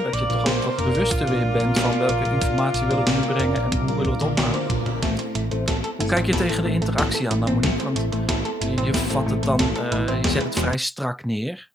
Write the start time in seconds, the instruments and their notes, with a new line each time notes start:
Already playing: fm electric piano A#3 D4 F4 A#4, alto saxophone A#4, analog synth pad A#4 D5 F5 D6
0.13 picked electric bass A#1, alto saxophone D5, closed hi-hat
0.30 picked electric bass A#1, fm electric piano A#3 D4 F4 C5, closed hi-hat
0.46 picked electric bass A#1, alto saxophone C5, snare, closed hi-hat
0.62 closed hi-hat
0.78 picked electric bass F1, fm electric piano A#3 D4 F4 A#4, alto saxophone A#4, closed hi-hat
0.95 picked electric bass A#1, closed hi-hat
1.11 picked electric bass A#1, alto saxophone F4, kick, closed hi-hat
1.27 picked electric bass A#1, fm electric piano A#3 D4 F4 A#4, closed hi-hat
1.44 picked electric bass A#1
1.60 picked electric bass A#1, closed hi-hat
1.76 picked electric bass A#1, fm electric piano A#3 D4 F4 A#4, snare, closed hi-hat
1.93 closed hi-hat
2.09 picked electric bass A#1, closed hi-hat
2.25 picked electric bass A#1, closed hi-hat
2.41 picked electric bass A#1, fm electric piano A#3 D4 F4 A#4, kick, closed hi-hat
2.58 closed hi-hat
2.74 picked electric bass A#1, closed hi-hat
2.90 picked electric bass A#1, fm electric piano A#3 D4 F4 C5, closed hi-hat
3.07 picked electric bass A#1, snare, closed hi-hat
3.23 closed hi-hat
3.39 picked electric bass F1, fm electric piano A#3 D4 F4 A#4, closed hi-hat
3.56 picked electric bass A#1, closed hi-hat
3.72 picked electric bass A#1, kick, closed hi-hat, high tom
3.88 picked electric bass A#1, fm electric piano A#3 D4 F4 A#4, closed hi-hat, high tom
4.05 picked electric bass A#1, kick, closed hi-hat
4.21 picked electric bass A#1, closed hi-hat, mid tom
4.37 picked electric bass A#1, snare, closed hi-hat, mid tom
4.54 fm electric piano A#3 D4 F4 C5, closed hi-hat
4.70 picked electric bass A#1, kick, closed hi-hat, mid tom
4.86 picked electric bass A#1, closed hi-hat, mid tom
5.02 picked electric bass A1, fm electric piano A3 C4 E4 A4, clean electric guitar A3, synth arpeggio sound A3, analog synth pad A4 C5 E5 C6, kick, snare, closed hi-hat
5.19 synth arpeggio sound C5, closed hi-hat
5.35 picked electric bass A1, synth arpeggio sound A3, clean electric guitar A3, closed hi-hat
5.51 picked electric bass A1, synth arpeggio sound A3, clean electric guitar A3, fm electric piano A3 C4 E4 C5, closed hi-hat
5.68 picked electric bass A1, synth arpeggio sound E4, clean electric guitar A4, kick, snare, closed hi-hat
5.84 synth arpeggio sound A4, clean electric guitar A4, closed hi-hat
6.00 picked electric bass G1, clean electric guitar A3, fm electric piano A3 C4 E4 A4, synth arpeggio sound E4, closed hi-hat
6.17 picked electric bass A1, clean electric guitar A3, synth arpeggio sound C4, closed hi-hat
6.33 synth arpeggio sound A3, clean electric guitar E4, kick, snare, closed hi-hat
6.49 picked electric bass A1, fm electric piano A3 C4 E4 A4, synth arpeggio sound C5, closed hi-hat
6.65 picked electric bass A1, synth arpeggio sound A3, clean electric guitar A3
6.82 picked electric bass A1, synth arpeggio sound A3, clean electric guitar A3, closed hi-hat
6.98 picked electric bass A1, fm electric piano A3 C4 E4 A4, synth arpeggio sound E4, clean electric guitar A4, kick, snare, closed hi-hat
7.14 synth arpeggio sound A4, clean electric guitar A4, closed hi-hat
7.31 picked electric bass A1, clean electric guitar A3, synth arpeggio sound E4, closed hi-hat
7.47 picked electric bass A1, synth arpeggio sound C4, clean electric guitar C4, closed hi-hat
7.63 synth arpeggio sound A3, fm electric piano A3 C4 E4 A4, clean electric guitar A3, kick, snare, closed hi-hat
7.80 synth arpeggio sound C5, closed hi-hat
7.96 picked electric bass A1, synth arpeggio sound A3, clean electric guitar A3, closed hi-hat
8.12 picked electric bass A1, synth arpeggio sound A3, fm electric piano A3 C4 E4 C5, clean electric guitar A3, closed hi-hat
8.29 picked electric bass A1, synth arpeggio sound E4, clean electric guitar A4, kick, snare, closed hi-hat
8.45 synth arpeggio sound A4, clean electric guitar A4, closed hi-hat
8.61 picked electric bass G1, fm electric piano A3 C4 E4 A4, clean electric guitar A3, synth arpeggio sound E4, closed hi-hat
8.78 picked electric bass A1, clean electric guitar A3, synth arpeggio sound C4, closed hi-hat
8.94 synth arpeggio sound A3, clean electric guitar E4, kick, snare, closed hi-hat
9.10 picked electric bass A1, fm electric piano A3 C4 E4 A4, synth arpeggio sound C5, closed hi-hat
9.26 picked electric bass A1, synth arpeggio sound A3, clean electric guitar A3
9.43 picked electric bass A1, synth arpeggio sound A3, clean electric guitar A3, closed hi-hat
9.59 picked electric bass A1, fm electric piano A3 C4 E4 A4, synth arpeggio sound E4, clean electric guitar A4, kick, snare, closed hi-hat
9.76 synth arpeggio sound A4, clean electric guitar A4, closed hi-hat
9.92 picked electric bass A1, clean electric guitar A3, synth arpeggio sound E4, closed hi-hat
10.08 picked electric bass A1, synth arpeggio sound C4, clean electric guitar C4, closed hi-hat
10.24 picked electric bass E1, clean electric guitar E3, synth arpeggio sound G#3, fm electric piano G#3 B3 E4 G#4, analog synth pad G#4 B4 B5, kick, snare, closed hi-hat
10.41 synth arpeggio sound B4, closed hi-hat
10.57 picked electric bass E1, clean electric guitar E3, synth arpeggio sound G#3, snare, closed hi-hat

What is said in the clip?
Dat je toch ook wat bewuster weer bent van welke informatie willen we nu brengen en hoe willen we het ophalen. Hoe kijk je tegen de interactie aan dan, Monique? Want je, je vat het dan, je zet het vrij strak neer.